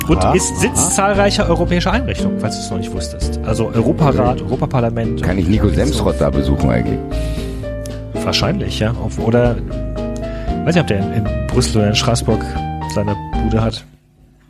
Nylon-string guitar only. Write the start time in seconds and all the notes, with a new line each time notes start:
0.11 D3 C4 F#4 A#4
0.37 C4 F#4 A#4
1.15 A2 C4 F#4 A#4
2.18 G3 A#3 F4 A4
2.70 A#3 F4 A4
3.22 D3 A#3 F4 A4
3.74 A#3 E4 G#4
4.01 A#3 D#4 G4
4.27 F3
5.04 A#3 D#4 G4
5.30 C3
5.82 A#3 D#4 G4
6.34 D3 C4 G4 A4
6.85 C4 G4 A4
7.37 A2 C4 G4 A4
8.14 A#3 E4 G#4
8.41 C3
9.17 A#3 E4 G#4
9.44 C3
9.96 A#3 E4 G#4
10.49 F3 A#3 D#4 G4
11.00 A#3 D#4 G4
11.52 C3 A#3 D#4 G4
12.30 A#3 D4 G4
12.55 D#3
13.34 A#3 D4 G4
13.60 A#2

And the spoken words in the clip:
Und ist Sitz zahlreicher europäischer Einrichtungen, falls du es noch nicht wusstest. Also Europarat, Europaparlament. Kann ich Nico Semsrott da besuchen eigentlich? Wahrscheinlich, ja. Auf, oder weiß nicht, ob der in, in Brüssel oder in Straßburg seine Bude hat.